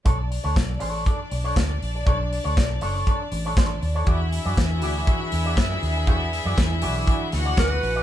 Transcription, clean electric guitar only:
X:1
M:4/4
L:1/16
Q:1/4=120
K:Bdor
V:1 name="Clean electric guitar"
[DAc]2 z [DAc] z2 [DAc] [DAc] [DAd]2 z [DAc] z4 | [DAc]2 z [DAc] z2 [DAc] [DAc] [DAc]2 z [DAc] [DAc]2 z [DAc] | [FGd]2 z [FGd] z2 [FGd] [FGd] [FGe]2 z [FGd] z4 | [FGd]2 z [FGd] z2 [FGd] [FGd] [FGd]2 z [FGd] [FGd]2 z [FGd] |]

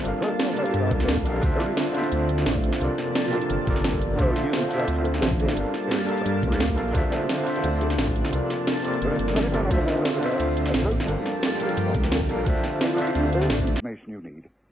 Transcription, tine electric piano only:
X:1
M:4/4
L:1/8
Q:1/4=174
K:Dm
V:1 name="Tine electric piano"
[G,DABf]3 [G,DABf]4 [G,DABf] | [D,DFce]3 [D,DFce]4- [D,DFce] | [C,CFABd]3 [C,CFABd]2 [C,CFABd]3 | [D,DFce]3 [D,DFce]4- [D,DFce] |
[G,DABf]3 [G,DABf]4 [G,DABf] | [D,DFce]3 [D,DFce]4- [D,DFce] | [C,CFABd]3 [C,CFABd]4 [C,CFABd] | [D,DFce]3 [D,DFce]4- [D,DFce] |
[G,DABf]3 [G,DABf]4 [G,DABf] | [D,DFce]3 [D,DFce]4- [D,DFce] |]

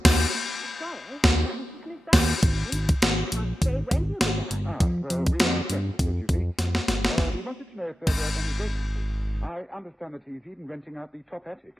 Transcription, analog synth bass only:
X:1
M:4/4
L:1/8
Q:"Swing 16ths" 1/4=101
K:Fm
V:1 name="Analog synth bass" clef=bass
E,, z3 E,, z2 E,, | A,,, A,,, A,,, B,,, A,,, A,,, A,,, G,,, | F,, F,, F,, G,, F,, F,, F,, G,,, | A,,, z2 A,,,4- A,,, |]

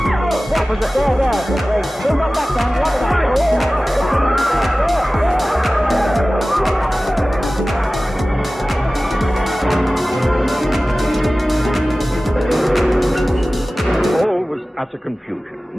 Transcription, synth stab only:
X:1
M:4/4
L:1/16
Q:"Swing 16ths" 1/4=118
K:F#phr
V:1 name="Synth stab"
[G,DFA]8 [G,DFA]3 [G,DFA]3 z2 | [B,E^GA]8 [B,EGA]3 [B,EGA]4- [B,EGA] | [B,E^GA]8 [B,EGA]3 z3 [^G,B,EA]2 | [G,DFA]8 [G,DFA]3 [G,DFA]4- [G,DFA] |
[G,DFA]8 [G,DFA]3 [G,DFA]3 z2 | [B,E^GA]8 [B,EGA]3 [B,EGA]4- [B,EGA] | [B,E^GA]8 [B,EGA]3 z3 [^G,B,EA]2 |]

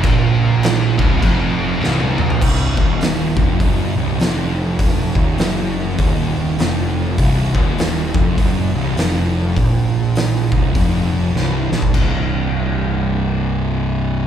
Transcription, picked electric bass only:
X:1
M:4/4
L:1/8
Q:"Swing" 1/4=101
K:Cm
V:1 name="Picked electric bass" clef=bass
B,,,3 C,,, F,,,2 C,,, B,,, | C,,, E,,,2 F,,, ^F,,, C,,, =F,,,2- | F,,, E,,, ^F,,,2 E,,,2 =F,,,2 | C,,, E,,,2 F,,, ^F,,, C,,, =F,,,2 |
B,,,3 C,,, F,,,2 C,,, B,,, | C,,,8 |]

